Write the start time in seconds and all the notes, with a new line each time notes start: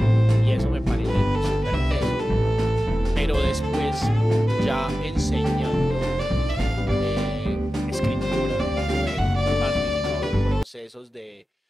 Already playing: C5
0.00 A1 E3 G3 A3 C4 E4 G4 A4, brush sweep
0.29 E3 G3 C4 E4 A4, snare, hi-hat pedal
0.46 G3 A3 C4 E4 G4
0.58 B1 E3 G3 C4 E4 A4, brush sweep
0.86 A1 E3 G3 C4 E4 A4, snare, hi-hat pedal
1.03 G3 B3 D4 F4 A4 B4, snare
1.15 G1 D3 F3 B3 D4 G4, brush sweep
1.35 A4
1.44 D3 F3 B3 D4 G4, snare, hi-hat pedal
1.63 B4
1.72 C2 D3 F3 B3 D4 G4 E5, brush sweep
1.91 D5
2.01 B1 D3 F3 G3 B3 D4 F4 G4 B4, snare, hi-hat pedal
2.19 A4, snare
2.30 A1 E3 A3 C4 E4 B4, brush sweep
2.58 E3 A3 C4 E4 B4, snare, hi-hat pedal
2.76 snare
2.87 E1 E3 A3 C4 E4 B4
3.05 snare
3.15 E3 A3 C4 E4 B4, snare, hi-hat pedal
3.33 A3 C4 D4 F4 A4 C5, kick, crash
3.43 D2 D3 F3 C4 D4 A4, brush sweep
3.62 A4
3.73 D3 F3 C4 D4 G4 A4, snare, hi-hat pedal
3.91 snare
4.01 A1 D3 F3 C4 D4 G#4 A4, brush sweep
4.18 A3 C4 D4 F4 A4
4.29 D3 F3 C4 D4 A4, snare, hi-hat pedal
4.47 B4, snare
4.58 G1 D3 G3 B3 D4 G4, brush sweep
4.87 D3 G3 B3 D4 G4, snare, hi-hat pedal
5.15 D2 D3 G3 B3 D4 G4, brush sweep
5.34 A4
5.45 D3 G3 B3 D4 G4, snare, hi-hat pedal
5.61 A3 C4 D4 F4 A4, snare
5.73 F1 F3 C4 D4 A4, brush sweep
5.91 C5
6.01 F3 C4 D4 A4, snare, hi-hat pedal
6.19 D5, snare
6.30 B1 F3 C4 D4 A4, brush sweep
6.49 E5
6.59 A1 F3 C4 D4 A4 F5, snare, hi-hat pedal
6.77 G3 B3 D4 G4 B4
6.88 G1 D3 G3 B3 D4 G4 D5, brush sweep
7.16 D3 G3 B3 D4 G4, snare, hi-hat pedal
7.45 D2 D3 G3 B3 D4 G4, brush sweep
7.74 D3 G3 B3 D4 G4, snare, hi-hat pedal
7.91 G3 C4 D4 F4 G4 C5
8.03 G1 C3 F3 C4 D4 G4, brush sweep
8.21 C5, snare
8.31 C3 F3 G3 C4 D4 F4 G4, snare, hi-hat pedal
8.49 snare
8.59 D2 C3 F3 C4 D4 G4 D5, brush sweep
8.78 F5, snare
8.88 C3 F3 G3 C4 D4 F4 G4, snare, hi-hat pedal
9.06 E5, snare
9.17 F#1 C3 F#3 A3 D4 F#4 F#5, brush sweep
9.36 D5
9.46 C3 F#3 A3 C4 D4 F#4 A4, snare, hi-hat pedal
9.64 snare
9.75 D2 C3 F#3 A3 D4 F#4, brush sweep
10.04 C3 F#3 A3 D4 F#4, snare, hi-hat pedal
10.21 A3 B3 D4 G4 A4 B4, snare
10.33 G1 G3 B3 D4 A4, brush sweep
10.51 A4